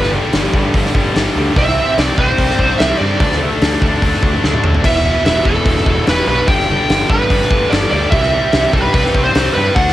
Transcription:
Already playing: picked electric bass G1, overdriven electric guitar G2 D3 G3, tonewheel organ G3 D4 A4, lead electric guitar B3
0.03 snare
0.13 overdriven electric guitar G2 D3 G3
0.32 picked electric bass G1, overdriven electric guitar G2 D3 G3, snare, open hi-hat
0.54 picked electric bass G1, overdriven electric guitar G2 D3 G3, kick
0.74 picked electric bass G1, overdriven electric guitar G2 D3 G3, kick, open hi-hat
0.85 snare
0.95 picked electric bass G1, overdriven electric guitar G2 D3 G3, kick
1.15 picked electric bass G1, overdriven electric guitar G2 D3 G3, snare, open hi-hat
1.36 picked electric bass D2, overdriven electric guitar G2 D3 G3
1.56 picked electric bass C2, overdriven electric guitar C3 G3 C4, tonewheel organ C4 G4 D5, lead electric guitar E4 E5, kick, open hi-hat
1.68 snare
1.77 overdriven electric guitar C3 G3 C4
1.98 picked electric bass C2, overdriven electric guitar C3 G3 C4, lead electric guitar D4 D5, snare, open hi-hat
2.18 picked electric bass C2, overdriven electric guitar C3 G3 C4, lead electric guitar C4 C5, kick
2.38 picked electric bass C2, overdriven electric guitar C3 G3 C4, kick, open hi-hat
2.50 snare
2.59 picked electric bass C2, overdriven electric guitar C3 G3 C4, kick
2.78 picked electric bass C2, overdriven electric guitar C3 G3 C4, lead electric guitar E4 E5, snare, open hi-hat
2.98 picked electric bass G2, overdriven electric guitar C3 G3 C4, lead electric guitar D4 D5
3.20 picked electric bass D2, overdriven electric guitar D3 A3 D4, tonewheel organ D4 A4 E5, kick, open hi-hat
3.32 snare
3.41 overdriven electric guitar D3 A3 D4
3.61 picked electric bass D2, overdriven electric guitar D3 A3 D4, snare, open hi-hat
3.82 picked electric bass D2, overdriven electric guitar D3 A3 D4, kick
4.02 picked electric bass D2, overdriven electric guitar D3 A3 D4, kick, open hi-hat
4.14 snare
4.23 picked electric bass D2, overdriven electric guitar D3 A3 D4, kick
4.44 picked electric bass D2, overdriven electric guitar D3 A3 D4, snare
4.54 high tom
4.64 picked electric bass D2, overdriven electric guitar D3 A3 D4, mid tom
4.74 floor tom
4.82 picked electric bass E1, overdriven electric guitar E2 B2 E3, tonewheel organ E4 B4 F#5, lead electric guitar E5, kick, open hi-hat, crash
4.87 lead electric guitar E4
5.04 overdriven electric guitar E2 B2 E3
5.25 picked electric bass E1, overdriven electric guitar E2 B2 E3, lead electric guitar E4 E5, snare, open hi-hat
5.45 picked electric bass E1, overdriven electric guitar E2 B2 E3, lead electric guitar A3 A4, kick
5.65 picked electric bass E1, overdriven electric guitar E2 B2 E3, kick, open hi-hat
5.77 snare
5.86 picked electric bass E1, overdriven electric guitar E2 B2 E3, kick
6.07 picked electric bass E1, overdriven electric guitar E2 B2 E3, lead electric guitar B3 B4, snare, open hi-hat
6.27 picked electric bass B1, overdriven electric guitar E2 B2 E3, lead electric guitar B3 B4
6.48 picked electric bass G1, overdriven electric guitar G2 D3 G3, tonewheel organ G3 D4 A4, lead electric guitar G4 G5, kick, open hi-hat
6.59 snare
6.68 overdriven electric guitar G2 D3 G3
6.89 picked electric bass G1, overdriven electric guitar G2 D3 G3, snare, open hi-hat
7.10 picked electric bass G1, overdriven electric guitar G2 D3 G3, lead electric guitar B3 B4, kick
7.30 picked electric bass G1, overdriven electric guitar G2 D3 G3, kick, open hi-hat
7.42 snare
7.51 picked electric bass G1, overdriven electric guitar G2 D3 G3, kick
7.70 picked electric bass G1, overdriven electric guitar G2 D3 G3, lead electric guitar D4 D5, snare, open hi-hat
7.91 picked electric bass D2, overdriven electric guitar G2 D3 G3, lead electric guitar D4 D5
8.11 picked electric bass C2, overdriven electric guitar C3 G3 C4, lead electric guitar E4 E5, tonewheel organ E4 G4 D5, kick, open hi-hat
8.23 snare
8.32 overdriven electric guitar C3 G3 C4
8.52 picked electric bass C2, overdriven electric guitar C3 G3 C4, snare, open hi-hat
8.73 picked electric bass C2, overdriven electric guitar C3 G3 C4, lead electric guitar A3 A4, kick
8.82 lead electric guitar B3 B4
8.92 picked electric bass C2, overdriven electric guitar C3 G3 C4, lead electric guitar B3 B4, kick, open hi-hat
9.06 snare
9.14 picked electric bass C2, overdriven electric guitar C3 G3 C4, kick
9.24 lead electric guitar C4 C5
9.35 picked electric bass C2, overdriven electric guitar C3 G3 C4, snare, open hi-hat
9.53 picked electric bass G2, overdriven electric guitar C3 G3 C4, lead electric guitar B3 B4
9.75 picked electric bass D2, overdriven electric guitar D3 A3 D4, tonewheel organ D4 A4 E5, lead electric guitar F#4 F#5, kick, open hi-hat
9.88 snare

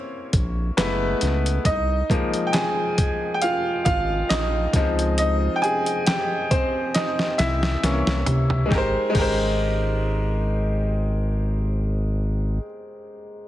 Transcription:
Already playing: upright piano A#3 C4 C#4 E4 C5 C#5
0.33 analog synth bass A#1, kick, closed hi-hat
0.77 analog synth bass F#1, upright piano G#3 A3 B3 E4 B4, snare, clap, closed hi-hat
1.21 analog synth bass C#2, snare, closed hi-hat
1.46 closed hi-hat
1.65 analog synth bass C2, upright piano D#4 D#5, kick, closed hi-hat
2.10 upright piano F3 G#3 A#3 D#4, kick, closed hi-hat
2.34 closed hi-hat
2.47 upright piano G5
2.53 upright piano G#4 G#5, snare, clap, closed hi-hat
2.98 kick, closed hi-hat
3.34 upright piano G5
3.42 upright piano F4 F5, closed hi-hat
3.85 analog synth bass G#1, upright piano F4 F5, kick, closed hi-hat
4.29 analog synth bass A#1, upright piano D#4 D#5, snare, clap, closed hi-hat
4.73 analog synth bass C#2, upright piano F3 G#3 C4 D#4, kick, snare, closed hi-hat
4.99 closed hi-hat
5.18 upright piano D#4 D#5, closed hi-hat
5.56 upright piano G5
5.62 upright piano G#4 G#5, closed hi-hat
5.86 closed hi-hat
6.07 upright piano G4 G5, snare, clap, closed hi-hat
6.51 upright piano C4 C5, kick, closed hi-hat
6.94 upright piano D#4 D#5, snare, closed hi-hat
7.19 snare
7.38 analog synth bass C2, upright piano E4 E5, snare, closed hi-hat
7.63 snare
7.83 analog synth bass C2, upright piano E3 A#3 C#4, snare, closed hi-hat
8.07 analog synth bass C2, snare
8.26 analog synth bass C3, closed hi-hat, floor tom
8.50 floor tom
8.66 upright piano G#3 D#4
8.71 analog synth bass G#1, upright piano G4, kick, snare
8.75 upright piano A#4 C5
9.10 upright piano G#3 D#4
9.15 analog synth bass G#1, upright piano G4 A#4, kick, crash
9.22 upright piano C5

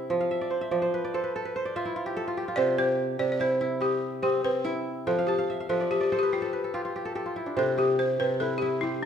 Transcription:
Already playing: kora C3 C4 E4 G4
0.10 kora F3
0.21 kora F5
0.31 kora E5
0.41 kora D5
0.50 kora C5
0.61 kora E5
0.71 kora F3 D5
0.82 kora C5
0.94 kora B4
1.04 kora D5
1.14 kora A4 C5
1.24 kora B4
1.36 kora A4
1.45 kora B4
1.56 kora C5
1.65 kora D5
1.76 kora F4 E5
1.85 kora E4
1.96 kora F4
2.06 kora G4
2.17 kora A4
2.28 kora F4
2.37 kora G4
2.48 kora F4
2.56 kora C3 C5, balafon D5
2.78 kora G4, balafon C5
3.19 kora C3, balafon D5
3.32 balafon D5
3.40 kora E4, balafon C5
3.61 kora E4
3.81 kora G4, balafon G4
4.22 kora C4, balafon G4
4.44 kora C4, balafon B4
4.65 kora E4
5.07 kora F3 G5, balafon A4
5.19 kora F5
5.27 balafon G4, kora A5
5.38 kora F5
5.50 kora E5
5.60 kora F5
5.69 kora F3 E5, balafon A4
5.80 kora D5
5.91 balafon G4, kora E5
6.01 balafon G4, kora D5
6.12 kora A4 C5
6.19 balafon G4, kora B4
6.32 balafon F4, kora G4
6.42 kora A4
6.53 kora B4
6.64 kora A4
6.74 kora F4 G4
6.85 kora F4
6.96 kora G4
7.05 kora A4
7.15 kora G4 A4
7.26 kora F4
7.36 kora E4
7.46 kora D4
7.57 kora C3 C5, balafon A4
7.78 kora G4, balafon G4
7.99 balafon C5
8.20 kora C3, balafon B4
8.40 kora E4, balafon A4
8.58 balafon G4
8.62 kora E4
8.81 balafon E4, kora G4

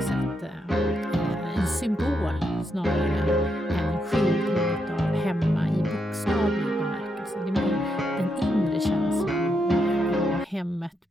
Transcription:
Already playing: electric grand piano G3 C4 D#4 A#4
0.07 slap bass C2
0.69 slap bass D#2, electric grand piano G#3 C#4 F4 C5
1.13 slap bass A#1
1.56 slap bass D#2
1.99 slap bass D#2
2.41 slap bass A#1
2.84 slap bass D#2, electric grand piano G#3 C#4 F4 C5
3.26 electric grand piano G#3 C#4 F4 C5
3.70 slap bass D#2
4.12 slap bass G#1, electric grand piano G#3 C4 G4 C5
4.56 slap bass G#2
4.78 muted slap bass stroke
4.98 slap bass G#1
5.41 slap bass G#1
5.84 slap bass G#2
6.26 slap bass D#2, electric grand piano G#3 C4 G4 A#4
7.55 slap bass C#2, electric grand piano F3 C#4 D#4 C5, tenor saxophone C#4
7.99 slap bass C#3
8.41 slap bass C#2, tenor saxophone D#4
8.85 slap bass C#2
9.20 tenor saxophone G4
9.27 slap bass C#3, tenor saxophone F4
9.70 slap bass C#2, electric grand piano F3 C#4 D#4 C5
10.12 electric grand piano F3 C#4 D#4 C5, tenor saxophone C#4

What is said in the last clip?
sätt Eh, en symbol snarare än en skildring av hemma i bokstavlig bemärkelse. Det är mer den inre känslan och, och vad hemmet